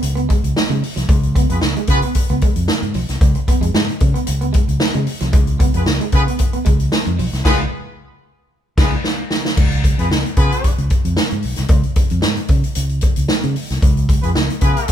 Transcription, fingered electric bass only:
0, 0, Header, 1, 3, 480
1, 0, Start_track
1, 0, Tempo, 530410
1, 985, Time_signature, 4, 2, 24, 8
1, 13496, End_track
2, 0, Start_track
2, 0, Title_t, "Fingered electric bass"
2, 0, Program_c, 0, 33
2, 26, Note_on_c, 0, 37, 92
2, 236, Note_off_c, 0, 37, 0
2, 394, Note_on_c, 0, 37, 89
2, 492, Note_off_c, 0, 37, 0
2, 630, Note_on_c, 0, 49, 103
2, 730, Note_off_c, 0, 49, 0
2, 875, Note_on_c, 0, 36, 82
2, 973, Note_off_c, 0, 36, 0
2, 986, Note_on_c, 0, 37, 112
2, 1308, Note_off_c, 0, 37, 0
2, 1357, Note_on_c, 0, 41, 92
2, 1454, Note_off_c, 0, 41, 0
2, 1473, Note_on_c, 0, 37, 78
2, 1581, Note_off_c, 0, 37, 0
2, 1705, Note_on_c, 0, 49, 94
2, 1817, Note_off_c, 0, 49, 0
2, 2080, Note_on_c, 0, 37, 90
2, 2176, Note_off_c, 0, 37, 0
2, 2316, Note_on_c, 0, 41, 84
2, 2413, Note_off_c, 0, 41, 0
2, 2554, Note_on_c, 0, 44, 88
2, 2652, Note_off_c, 0, 44, 0
2, 2667, Note_on_c, 0, 35, 89
2, 2778, Note_off_c, 0, 35, 0
2, 2799, Note_on_c, 0, 36, 77
2, 2895, Note_off_c, 0, 36, 0
2, 2907, Note_on_c, 0, 37, 100
2, 3018, Note_off_c, 0, 37, 0
2, 3266, Note_on_c, 0, 41, 97
2, 3368, Note_off_c, 0, 41, 0
2, 3387, Note_on_c, 0, 44, 90
2, 3498, Note_off_c, 0, 44, 0
2, 3630, Note_on_c, 0, 49, 93
2, 3739, Note_off_c, 0, 49, 0
2, 3878, Note_on_c, 0, 37, 103
2, 4083, Note_off_c, 0, 37, 0
2, 4235, Note_on_c, 0, 37, 95
2, 4333, Note_off_c, 0, 37, 0
2, 4477, Note_on_c, 0, 49, 99
2, 4574, Note_off_c, 0, 49, 0
2, 4717, Note_on_c, 0, 36, 88
2, 4826, Note_off_c, 0, 36, 0
2, 4826, Note_on_c, 0, 37, 121
2, 5148, Note_off_c, 0, 37, 0
2, 5196, Note_on_c, 0, 41, 89
2, 5293, Note_off_c, 0, 41, 0
2, 5304, Note_on_c, 0, 37, 100
2, 5416, Note_off_c, 0, 37, 0
2, 5547, Note_on_c, 0, 49, 98
2, 5658, Note_off_c, 0, 49, 0
2, 6034, Note_on_c, 0, 37, 89
2, 6240, Note_off_c, 0, 37, 0
2, 6393, Note_on_c, 0, 41, 93
2, 6491, Note_off_c, 0, 41, 0
2, 6509, Note_on_c, 0, 35, 98
2, 6619, Note_off_c, 0, 35, 0
2, 6634, Note_on_c, 0, 36, 90
2, 6732, Note_off_c, 0, 36, 0
2, 6747, Note_on_c, 0, 37, 99
2, 6912, Note_off_c, 0, 37, 0
2, 7941, Note_on_c, 0, 37, 102
2, 8108, Note_off_c, 0, 37, 0
2, 8667, Note_on_c, 0, 37, 107
2, 8988, Note_off_c, 0, 37, 0
2, 9033, Note_on_c, 0, 41, 89
2, 9131, Note_off_c, 0, 41, 0
2, 9142, Note_on_c, 0, 37, 78
2, 9254, Note_off_c, 0, 37, 0
2, 9386, Note_on_c, 0, 49, 94
2, 9497, Note_off_c, 0, 49, 0
2, 9758, Note_on_c, 0, 37, 93
2, 9854, Note_off_c, 0, 37, 0
2, 9997, Note_on_c, 0, 41, 89
2, 10094, Note_off_c, 0, 41, 0
2, 10243, Note_on_c, 0, 44, 93
2, 10337, Note_off_c, 0, 44, 0
2, 10355, Note_on_c, 0, 35, 91
2, 10462, Note_off_c, 0, 35, 0
2, 10483, Note_on_c, 0, 36, 89
2, 10577, Note_off_c, 0, 36, 0
2, 10583, Note_on_c, 0, 37, 115
2, 10695, Note_off_c, 0, 37, 0
2, 10962, Note_on_c, 0, 41, 103
2, 11056, Note_off_c, 0, 41, 0
2, 11076, Note_on_c, 0, 44, 98
2, 11182, Note_off_c, 0, 44, 0
2, 11307, Note_on_c, 0, 49, 93
2, 11417, Note_off_c, 0, 49, 0
2, 11551, Note_on_c, 0, 37, 98
2, 11758, Note_off_c, 0, 37, 0
2, 11923, Note_on_c, 0, 37, 86
2, 12017, Note_off_c, 0, 37, 0
2, 12160, Note_on_c, 0, 49, 104
2, 12255, Note_off_c, 0, 49, 0
2, 12403, Note_on_c, 0, 36, 91
2, 12497, Note_off_c, 0, 36, 0
2, 12513, Note_on_c, 0, 37, 113
2, 12831, Note_off_c, 0, 37, 0
2, 12877, Note_on_c, 0, 41, 91
2, 12974, Note_off_c, 0, 41, 0
2, 12995, Note_on_c, 0, 37, 84
2, 13102, Note_off_c, 0, 37, 0
2, 13229, Note_on_c, 0, 49, 92
2, 13338, Note_off_c, 0, 49, 0
2, 13496, End_track
3, 0, Start_track
3, 0, Title_t, "Muted fingered electric bass strokes"
3, 1954, Note_on_c, 9, 29, 48
3, 2044, Note_off_c, 9, 29, 0
3, 9632, Note_on_c, 9, 29, 43
3, 9723, Note_off_c, 9, 29, 0
3, 13496, End_track
0, 0, End_of_file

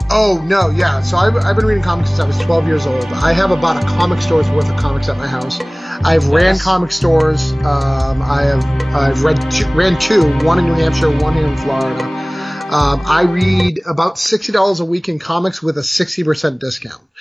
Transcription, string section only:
0, 0, Header, 1, 2, 480
1, 0, Start_track
1, 0, Key_signature, -3, "minor"
1, 0, Tempo, 800000
1, 2, Time_signature, 4, 2, 24, 8
1, 8213, End_track
2, 0, Start_track
2, 0, Title_t, "String section"
2, 0, Program_c, 0, 48
2, 0, Note_on_c, 0, 55, 68
2, 0, Note_on_c, 0, 67, 81
2, 3, Note_on_c, 0, 53, 75
2, 491, Note_on_c, 0, 62, 82
2, 617, Note_on_c, 0, 59, 86
2, 3841, Note_off_c, 0, 55, 0
2, 3841, Note_off_c, 0, 59, 0
2, 3842, Note_off_c, 0, 53, 0
2, 3842, Note_off_c, 0, 62, 0
2, 3842, Note_off_c, 0, 67, 0
2, 3844, Note_on_c, 0, 51, 75
2, 4072, Note_on_c, 0, 55, 85
2, 4241, Note_on_c, 0, 67, 90
2, 4393, Note_on_c, 0, 60, 87
2, 4984, Note_on_c, 0, 63, 86
2, 7682, Note_off_c, 0, 63, 0
2, 7683, Note_off_c, 0, 51, 0
2, 7683, Note_off_c, 0, 60, 0
2, 7684, Note_on_c, 0, 53, 81
2, 8067, Note_on_c, 0, 59, 90
2, 8213, Note_off_c, 0, 53, 0
2, 8213, Note_off_c, 0, 55, 0
2, 8213, Note_off_c, 0, 59, 0
2, 8213, Note_off_c, 0, 67, 0
2, 8213, End_track
0, 0, End_of_file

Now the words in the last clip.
Oh no, yeah. So I've, I've been reading comics since I was 12 years old. I have about a comic store's worth of comics at my house. I've ran comic stores. Um, I have I've read two, ran two, one in New Hampshire, one here in Florida. Um, I read about sixty dollars a week in comics with a sixty percent discount.